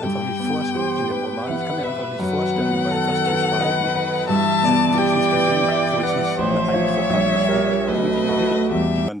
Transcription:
0.02 grand piano G2, viola G4, violin G5
0.40 grand piano B3
0.75 cello E3, grand piano G4, viola C5
1.10 grand piano B4, viola B4
1.47 cello E3, grand piano E5, violin F#5
1.84 grand piano B4, violin E5
2.19 grand piano F#2, cello D#3, violin F#5
2.56 grand piano B3
2.91 grand piano A4, viola A4
3.26 grand piano B4
3.61 viola B4, grand piano D#5
3.95 grand piano B4
4.28 grand piano G2, cello E3, viola E5, violin A5
4.63 grand piano B3, viola D5
4.98 grand piano G4, violin G5
5.32 grand piano B4
5.68 grand piano E5
6.03 grand piano B4, violin F#5
6.38 grand piano A1, cello F3, viola C5, violin E5
6.73 grand piano F4 C5, viola C#5
7.10 grand piano A#1, cello G3
7.48 grand piano G4 A#4
7.87 grand piano B1, cello A3, viola B4, violin D#5
8.28 grand piano F#4 A4
8.71 grand piano E2, cello G3, viola G4, violin E5

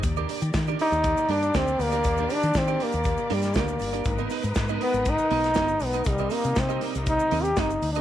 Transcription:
0.03 fingered electric bass D#2, string section D#3 A#3 G4 D5, muted clean electric guitar stroke, kick, closed hi-hat, shaker
0.16 clean electric guitar D4 G4 A#4 D5, shaker
0.29 clean electric guitar D4 G4 A#4 D5, open hi-hat, shaker
0.42 fingered electric bass D#3, muted clean electric guitar stroke, closed hi-hat, shaker
0.53 fingered electric bass D#3, muted clean electric guitar stroke, kick, snare, closed hi-hat, shaker
0.67 clean electric guitar D4 G4 A#4 D5, shaker
0.79 clean electric guitar D4 G4 A#4 D5, trombone D#4, open hi-hat
0.92 fingered electric bass D#2, muted clean electric guitar stroke, closed hi-hat, shaker
1.04 kick, closed hi-hat, shaker
1.17 muted clean electric guitar stroke, shaker
1.29 fingered electric bass G2, clean electric guitar D4 G4 A#4 D5, trombone D4, open hi-hat
1.43 muted clean electric guitar stroke, closed hi-hat, shaker
1.54 fingered electric bass D2, trombone C4, clean electric guitar D4 G4 A#4 D5, kick, snare, closed hi-hat, shaker
1.68 muted clean electric guitar stroke, shaker
1.79 fingered electric bass D2, trombone A#3, muted clean electric guitar stroke, open hi-hat, shaker
1.92 clean electric guitar D4 G4 A#4 D5, closed hi-hat, shaker
2.04 fingered electric bass D#2, muted clean electric guitar stroke, kick, closed hi-hat, shaker
2.17 clean electric guitar D4 G4 A#4 D5, shaker
2.30 clean electric guitar D4 G4 A#4 D5, trombone D4, open hi-hat, shaker
2.42 fingered electric bass D#3, muted clean electric guitar stroke, closed hi-hat, shaker
2.54 fingered electric bass D#3, muted clean electric guitar stroke, kick, snare, closed hi-hat, shaker
2.58 trombone C4
2.67 clean electric guitar D4 G4 A#4 D5, shaker
2.80 trombone A#3, clean electric guitar D4 G4 A#4 D5, open hi-hat
2.92 fingered electric bass D#2, muted clean electric guitar stroke, closed hi-hat, shaker
3.04 kick, closed hi-hat, shaker
3.17 muted clean electric guitar stroke, shaker
3.30 fingered electric bass G2, trombone G3, clean electric guitar D4 G4 A#4 D5, open hi-hat
3.42 muted clean electric guitar stroke, snare, closed hi-hat, shaker
3.54 fingered electric bass D2, clean electric guitar D4 G4 A#4 D5, kick, snare, closed hi-hat, shaker
3.59 trombone A#3
3.68 muted clean electric guitar stroke, shaker
3.79 fingered electric bass G1, muted clean electric guitar stroke, open hi-hat, shaker
3.93 clean electric guitar D4 G4 A#4 D5, closed hi-hat, shaker
4.04 fingered electric bass G#1, string section G#3 D#4 A#4 B4, muted clean electric guitar stroke, kick, closed hi-hat, shaker
4.18 clean electric guitar B3 D#4 A#4 D#5, shaker
4.30 clean electric guitar B3 D#4 A#4 D#5, open hi-hat, shaker
4.43 fingered electric bass G#2, muted clean electric guitar stroke, closed hi-hat, shaker
4.55 fingered electric bass G#2, muted clean electric guitar stroke, kick, snare, closed hi-hat, shaker
4.69 clean electric guitar B3 D#4 A#4 D#5, shaker
4.80 clean electric guitar B3 D#4 A#4 D#5, trombone B3, open hi-hat
4.94 fingered electric bass G#1, muted clean electric guitar stroke, closed hi-hat, shaker
5.05 kick, closed hi-hat, shaker
5.09 trombone D#4
5.18 muted clean electric guitar stroke, shaker
5.30 fingered electric bass B1, clean electric guitar B3 D#4 A#4 D#5, open hi-hat
5.43 snare, closed hi-hat, shaker
5.54 fingered electric bass G1, clean electric guitar B3 D#4 A#4 D#5, kick, snare, closed hi-hat, shaker
5.68 muted clean electric guitar stroke, shaker
5.80 fingered electric bass B1, muted clean electric guitar stroke, open hi-hat, shaker
5.85 trombone B3
5.93 clean electric guitar B3 D#4 A#4 D#5, closed hi-hat, shaker
6.04 fingered electric bass C2, string section C3 G3 A#3, muted clean electric guitar stroke, kick, closed hi-hat, shaker
6.09 trombone G3
6.18 clean electric guitar C4 G4 A#4 D#5, shaker
6.30 trombone A#3, clean electric guitar C4 G4 A#4 D#5, open hi-hat, shaker
6.44 fingered electric bass C3, muted clean electric guitar stroke, closed hi-hat, shaker
6.55 fingered electric bass C3, trombone C4, muted clean electric guitar stroke, kick, snare, closed hi-hat, shaker
6.69 clean electric guitar C4 G4 A#4 D#5, shaker
6.81 clean electric guitar C4 G4 A#4 D#5, open hi-hat
6.95 fingered electric bass C2, muted clean electric guitar stroke, closed hi-hat, shaker
7.06 trombone D#4, kick, closed hi-hat, shaker
7.20 muted clean electric guitar stroke, shaker
7.31 fingered electric bass D#2, clean electric guitar C4 G4 A#4 D#5, open hi-hat
7.43 trombone G4, muted clean electric guitar stroke, closed hi-hat, shaker
7.56 fingered electric bass G1, clean electric guitar C4 G4 A#4 D#5, trombone D#4, kick, snare, closed hi-hat, shaker
7.70 muted clean electric guitar stroke, shaker
7.82 fingered electric bass D2, muted clean electric guitar stroke, open hi-hat, shaker
7.92 trombone D#4, clean electric guitar D#5, closed hi-hat, shaker
7.97 clean electric guitar C4 G4 A#4

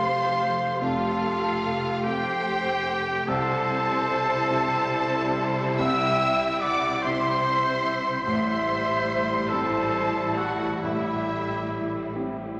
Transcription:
Already playing: grand piano F1 F2 C4 G4 A4, double bass section F1, cello section F2, french horn section A3 G4, viola section A3 G4, oboe C5, violin section C5 C6, flute section F5
0.80 grand piano F1 F2, oboe F4, violin section F4 F5, flute section A4
2.04 grand piano C4 G4 A4, oboe G4, violin section G4 G5, flute section C5
3.28 double bass section C2, grand piano C2 C3, cello section C3, viola section G3 E4, french horn section G3 E4, oboe A4, violin section A4 A5, flute section C5
4.51 grand piano C4 E4 G4
5.79 grand piano C2 C3, oboe E5, violin section E5 E6, flute section G5
6.61 oboe D5, violin section D5 D6, flute section F#5
7.02 grand piano C4 E4 G4, oboe C5, violin section C5 C6, flute section E5
8.24 double bass section A1, grand piano A1 A2, cello section A2, french horn section G3 E4, viola section G3 E4, oboe C5, violin section C5 C6, flute section E5
9.49 grand piano C4 E4, oboe A4, violin section A4 A5, flute section C5
9.53 grand piano G3
10.36 oboe F#4, violin section F#4 F#5, flute section A4
10.80 grand piano A1 A2, oboe E4, violin section E4 E5, flute section G4
12.15 grand piano C4 E4 G4

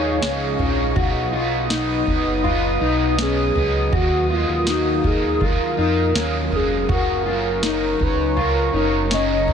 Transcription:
Already playing: analog synth bass D#2, overdriven electric guitar F3 G#3 D#4, clean electric guitar D#4, ambient pad G#4 D#5 F5 C#6, soft synth lead C#5
0.21 analog synth bass C#2, overdriven electric guitar C#3 F3 G#3, clean electric guitar C#4, snare
0.25 overdriven electric guitar D#4
0.58 analog synth bass A#1, overdriven electric guitar G#3 D#4, floor tom
0.64 overdriven electric guitar F3
0.95 analog synth bass B1, overdriven electric guitar B2 F#3 B3, clean electric guitar F#4, ambient pad B4 D#5 D#6, kick, floor tom
0.99 overdriven electric guitar D#4
1.32 overdriven electric guitar B3 D#4, clean electric guitar F4
1.38 overdriven electric guitar F#3
1.69 overdriven electric guitar B2 F#3 B3 D#4, clean electric guitar D#4, snare
2.06 analog synth bass F#1, overdriven electric guitar B3 D#4, kick, floor tom
2.12 overdriven electric guitar F#3
2.43 overdriven electric guitar B2 F#3, clean electric guitar F4, floor tom
2.47 overdriven electric guitar B3 D#4
2.81 analog synth bass B1, overdriven electric guitar B3 D#4, clean electric guitar D#4
2.86 overdriven electric guitar F#3
3.18 overdriven electric guitar B2 F#3 B3, clean electric guitar C#4, soft synth lead G#4, snare
3.23 overdriven electric guitar D#4
3.55 analog synth bass C#2, overdriven electric guitar B3 D#4, floor tom
3.61 overdriven electric guitar F#3
3.92 analog synth bass D#2, overdriven electric guitar D#3 F#3 A#3, clean electric guitar F#4, soft synth lead F#4, ambient pad A#4 F5, kick, floor tom
4.29 overdriven electric guitar A#3 F4, clean electric guitar F4, soft synth lead F4
4.35 overdriven electric guitar F#3
4.49 analog synth bass D#2
4.67 overdriven electric guitar D#3 F#3 A#3, clean electric guitar D#4, soft synth lead F#4, snare
5.03 analog synth bass D#2, overdriven electric guitar A#3 F4, soft synth lead G#4, kick, floor tom
5.09 overdriven electric guitar F#3
5.40 overdriven electric guitar D#3 F#3 A#3, clean electric guitar F4, kick, floor tom
5.45 overdriven electric guitar F4, soft synth lead A#4
5.77 analog synth bass F2, overdriven electric guitar A#3 F4, clean electric guitar D#4
6.15 analog synth bass D#2, overdriven electric guitar D#3 F#3 A#3 F4, clean electric guitar C#4, snare
6.51 analog synth bass F1, overdriven electric guitar A#3 F4, floor tom
6.56 overdriven electric guitar F#3, soft synth lead G#4
6.89 analog synth bass F#1, overdriven electric guitar F#2 C#3 F#3 A#3, clean electric guitar F#4, ambient pad C#5 A#5 C#6, kick, floor tom
6.93 overdriven electric guitar C#4, soft synth lead A#4
7.26 overdriven electric guitar A#3 C#4, clean electric guitar F4
7.31 overdriven electric guitar F#3
7.62 overdriven electric guitar F#2 C#3 F#3 A#3 C#4, clean electric guitar D#4, snare
7.99 analog synth bass C#2, overdriven electric guitar C#4, kick, floor tom
8.04 overdriven electric guitar F#3, soft synth lead B4
8.36 overdriven electric guitar C#3 F#3 A#3, clean electric guitar F4, floor tom
8.41 overdriven electric guitar C#4, soft synth lead A#4
8.73 analog synth bass F#1, overdriven electric guitar A#3 C#4, clean electric guitar D#4
8.78 overdriven electric guitar F#3
9.11 overdriven electric guitar F#2 C#3 F#3 A#3 C#4, clean electric guitar C#4, soft synth lead D#5, snare
9.47 analog synth bass B1, overdriven electric guitar C#4, floor tom

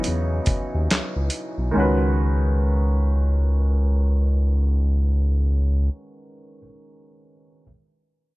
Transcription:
Already playing: grand piano C#3 E3 F#3 B3 C#4 D#4
0.04 analog synth bass E2, closed hi-hat
0.46 kick, closed hi-hat
0.75 analog synth bass D#2
0.91 analog synth bass C#2, snare, clap, closed hi-hat
1.16 analog synth bass C#2
1.30 closed hi-hat
1.58 analog synth bass B1
1.71 grand piano D#3 G#3
1.76 analog synth bass C#2, grand piano C#4 F#4
1.80 grand piano B4

